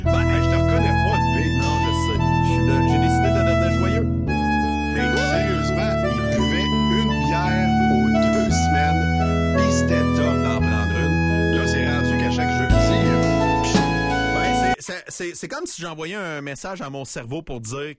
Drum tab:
CC |------|------|------|------|
RD |------|------|------|------|
SD |------|------|------|------|
BD |------|------|------|------|

CC |------|------|x-----|
RD |------|------|-xxxxx|
SD |------|------|---o--|
BD |------|------|o-----|